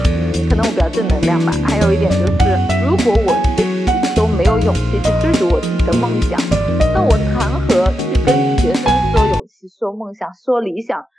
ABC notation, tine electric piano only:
X:1
M:4/4
L:1/16
Q:"Swing 16ths" 1/4=102
K:A#phr
V:1 name="Tine electric piano"
[F,B,=E=A]4- [F,B,EA] z [F,B,EF]6 z [F,B,EG]2 z | [F,B,=EG]4- [F,B,EG] z [F,B,EG]6 z [F,B,EF] [^E,A,DG]2- | [E,A,DG]4- [E,A,DG] z [E,A,DG]6 z [E,A,DA]2 z | [D,G,CF]4- [D,G,CF] z [D,G,CF]6 z [D,G,CF]2 z |]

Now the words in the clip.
嗯，可能我比较正能量吧。还有一点就是，如果我自己都没有勇气去追逐我自己的梦想，那我谈何去跟学生说勇气、说梦想、说理想、